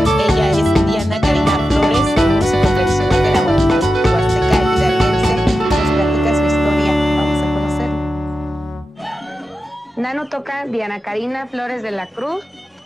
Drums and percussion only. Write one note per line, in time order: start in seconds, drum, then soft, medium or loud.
0.05 closed hi-hat medium
0.05 muted conga soft
0.05 shekere loud
0.18 shekere soft
0.29 kick medium
0.29 cross-stick medium
0.29 muted conga soft
0.29 low agogo medium
0.29 shekere medium
0.53 closed hi-hat soft
0.53 muted conga soft
0.53 shekere loud
0.75 kick medium
0.75 cross-stick medium
0.75 high conga loud
0.75 low conga medium
0.75 low agogo medium
0.75 shekere medium
0.99 closed hi-hat soft
0.99 shekere loud
1.12 shekere soft
1.23 kick medium
1.23 cross-stick medium
1.23 low agogo medium
1.23 shekere medium
1.47 cross-stick medium
1.47 closed hi-hat soft
1.47 high conga medium
1.47 low agogo medium
1.47 shekere loud
1.70 kick medium
1.70 high conga medium
1.70 shekere medium
1.83 cross-stick medium
1.83 low agogo medium
1.94 closed hi-hat soft
1.94 muted conga soft
1.94 shekere medium
2.07 shekere soft
2.16 kick medium
2.16 cross-stick medium
2.16 low agogo medium
2.16 shekere medium
2.40 closed hi-hat soft
2.40 muted conga soft
2.40 shekere medium
2.63 kick medium
2.63 cross-stick medium
2.63 high conga medium
2.63 low agogo medium
2.63 shekere medium
2.87 closed hi-hat soft
2.87 shekere medium
3.01 shekere soft
3.10 kick medium
3.10 cross-stick medium
3.10 low agogo medium
3.10 shekere medium
3.34 cross-stick medium
3.34 closed hi-hat soft
3.34 high conga medium
3.34 low agogo medium
3.34 shekere medium
3.58 kick medium
3.58 high conga medium
3.58 shekere medium
3.70 cross-stick medium
3.70 low agogo medium
3.81 closed hi-hat medium
3.81 muted conga soft
3.81 shekere medium
3.94 shekere soft
4.04 kick medium
4.04 cross-stick medium
4.04 muted conga soft
4.04 low agogo medium
4.04 shekere medium
4.29 closed hi-hat soft
4.29 muted conga soft
4.29 shekere medium
4.42 shekere soft
4.53 kick medium
4.53 cross-stick medium
4.53 high conga medium
4.53 low agogo medium
4.53 shekere medium
4.76 closed hi-hat medium
4.76 low conga medium
4.76 shekere medium
5.00 kick medium
5.00 cross-stick medium
5.00 muted conga soft
5.00 low agogo medium
5.00 shekere medium
5.23 cross-stick medium
5.23 closed hi-hat soft
5.23 high conga medium
5.23 low agogo medium
5.23 shekere loud
5.37 shekere soft
5.47 kick medium
5.47 snare soft
5.47 high conga medium
5.47 shekere medium
5.60 low agogo medium
5.70 kick medium
5.70 crash medium
5.70 muted conga medium
5.70 low agogo loud
5.70 shekere medium